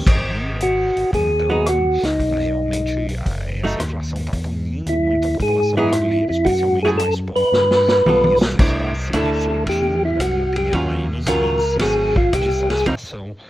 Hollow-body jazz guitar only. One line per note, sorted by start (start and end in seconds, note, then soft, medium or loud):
1.50 1.65 F#3 medium
1.50 1.65 B3 medium
1.50 1.66 D#4 medium
3.64 3.79 F#3 medium
3.64 3.79 A3 medium
3.64 3.79 D#4 medium
5.77 5.92 E3 medium
5.77 5.92 B3 medium
5.77 5.93 D#4 medium
5.77 5.93 G#4 medium
6.85 6.99 F#3 medium
6.85 6.99 A3 medium
6.85 6.99 E4 medium
6.85 7.00 G#4 medium
8.07 8.59 G3 medium
8.07 8.60 B3 medium
8.07 8.61 F4 medium
8.07 8.61 A4 medium
8.60 8.93 A3 medium
8.60 8.93 D4 medium
8.60 8.93 E4 medium
9.14 9.96 A3 medium
9.14 9.96 D4 medium
9.14 9.97 E4 medium
10.74 11.06 D#3 soft
10.74 11.07 F#3 medium
10.74 11.07 C#4 medium
10.74 11.07 F4 medium
11.28 11.60 D#3 medium
11.28 11.60 F#3 medium
11.28 11.60 C#4 medium
11.28 11.60 F4 medium
11.81 12.13 F#3 soft
11.81 12.14 A3 medium
11.81 12.14 C4 soft
12.87 12.96 F3 medium
12.87 12.96 C4 medium
12.87 12.96 D#4 medium